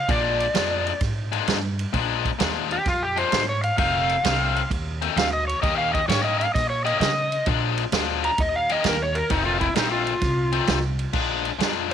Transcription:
0.08 A#1 A#2 F3 G#3 D4 D5, kick, ride
0.40 ride
0.54 F2 A#2 F3 G#3 D4, snare, ride
0.87 ride
1.01 G#2, kick, snare, ride
1.32 A#2 F3 G#3 D4, ride
1.47 G2, snare, ride
1.79 ride
1.93 A#1 A#2 F3 G#3 D4, kick, ride
2.25 kick, ride
2.39 D#2 A#2 F3 G#3 D4, snare, ride
2.71 G4, ride
2.86 F2 F4, kick, snare, ride
3.03 G4
3.16 A#2 F3 G#3 D4 C5, ride
3.32 G#2, snare, ride
3.49 C#5
3.63 F5, ride
3.77 F1 F2 D#3 A3 C4 F5, kick, ride
4.09 ride
4.24 C2 F2 D#3 A3 C4, snare, ride
4.56 ride
4.70 D#2, kick, ride
5.02 F2 D#3 A3 C4, ride
5.16 D2 F5, snare, ride
5.33 D#5
5.48 C#5, ride
5.62 D#2 D#3 A#3 C#4 G4 D#5, kick, ride
5.78 F5
5.94 D#5, kick, ride
6.08 G#2 D#3 A#3 C#4 G4 C#5, snare, ride
6.24 D#5
6.40 F5, ride
6.54 A#2 D#5, kick, snare, ride
6.70 C#5
6.85 D#3 A#3 C#4 G4 D#5, ride
7.00 C#3 D#5, snare, ride
7.32 ride
7.46 A#1 A#2 F3 G#3 D4, kick, ride
7.78 ride
7.92 D2 A#2 F3 G#3 D4, snare, ride
8.24 A#5, ride
8.38 D#2 D#5, kick, ride
8.56 F5
8.69 D#3 A#3 C#4 G4 D#5, ride
8.84 D#2 A#4, snare, ride
9.02 C#5
9.15 A#4, ride
9.30 F1 F2 D#3 A3 C4 D#4, kick, ride
9.46 F4
9.61 E4, kick, ride
9.75 A#1 F2 D#3 A3 C4 D#4, snare, ride
9.92 F4
10.07 ride
10.21 C2, kick, snare, ride
10.53 F2 D#3 A3 C4, ride
10.67 C2, snare, ride
10.99 ride
11.13 A#1 A#2 F3 G#3 D4, kick, crash
11.45 ride
11.59 F2 A#2 F3 G#3 D4, snare, ride

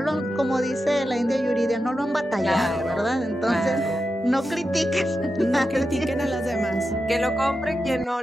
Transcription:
Already playing: A2 E3 C#4 E4 A4
0.10 G2 B4
0.30 G4
0.49 A4
0.69 G4 C#5
0.88 B3 B4
1.08 D4
1.24 A4 C#5
1.44 D4
1.63 B3
1.81 D4
1.99 G4 D5
2.19 A4
2.38 F2 E5
2.57 A4
2.76 F4
2.94 A4 C5
3.12 C4 D5
3.32 F4
3.50 G2 E5
3.68 G4
3.88 B4
4.07 G4
4.26 B3
4.44 D4
4.64 F#2 C#5
4.82 G#4
5.01 E4
5.20 G#4 D#5
5.37 A3 C#5
5.57 E4
5.76 E2 D5
5.94 F#4
6.13 B4
6.32 F#4
6.51 G3 E5
6.72 E4
6.91 D2 E5
7.10 E4
7.29 D5
7.47 E4 F5
7.64 F3 E5
7.85 C4
8.01 F5

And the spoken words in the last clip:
lo, han- como dice la India Yuridia, no lo han batallado, Claro, ¿verdad? Entonces, claro. no critiquen. No critiquen a las demás. Que lo compre quien no